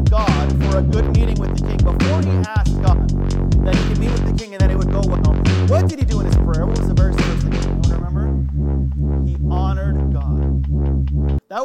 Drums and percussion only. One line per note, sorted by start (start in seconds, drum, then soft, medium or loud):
0.07 kick loud
0.07 closed hi-hat soft
0.19 snare soft
0.28 snare loud
0.28 closed hi-hat medium
0.50 closed hi-hat soft
0.62 snare soft
0.72 closed hi-hat medium
0.93 kick medium
0.93 closed hi-hat medium
1.15 kick loud
1.15 closed hi-hat medium
1.36 closed hi-hat soft
1.58 closed hi-hat medium
1.79 kick loud
1.79 closed hi-hat medium
2.01 snare loud
2.01 closed hi-hat medium
2.22 closed hi-hat soft
2.44 closed hi-hat medium
2.56 kick medium
2.66 open hi-hat medium
2.87 kick loud
2.87 closed hi-hat medium
3.09 closed hi-hat soft
3.31 closed hi-hat medium
3.52 kick loud
3.52 closed hi-hat soft
3.74 snare loud
3.74 closed hi-hat medium
3.95 closed hi-hat soft
4.07 snare soft
4.17 closed hi-hat medium
4.38 open hi-hat medium
4.60 kick loud
4.60 closed hi-hat medium
4.82 closed hi-hat medium
5.03 closed hi-hat medium
5.25 kick medium
5.25 closed hi-hat soft
5.46 snare loud
5.46 closed hi-hat medium
5.68 closed hi-hat soft
5.89 closed hi-hat medium
6.01 kick medium
6.11 open hi-hat medium
6.33 kick loud
6.33 closed hi-hat medium
6.54 closed hi-hat medium
6.76 closed hi-hat medium
6.97 kick loud
6.97 open hi-hat medium
7.19 snare loud
7.19 closed hi-hat medium
7.40 closed hi-hat soft
7.53 snare soft
7.62 closed hi-hat medium
7.84 kick medium
7.84 open hi-hat loud
8.05 closed hi-hat medium
8.05 crash medium
8.27 closed hi-hat soft
8.39 closed hi-hat soft
8.49 closed hi-hat medium
8.70 closed hi-hat soft
8.92 closed hi-hat medium
9.13 closed hi-hat soft
9.35 closed hi-hat medium
9.56 open hi-hat medium
9.68 closed hi-hat medium
9.78 closed hi-hat medium
10.00 closed hi-hat soft
10.11 closed hi-hat soft
10.21 closed hi-hat medium
10.43 closed hi-hat medium
10.64 closed hi-hat medium
10.86 closed hi-hat soft
11.07 closed hi-hat medium
11.29 open hi-hat medium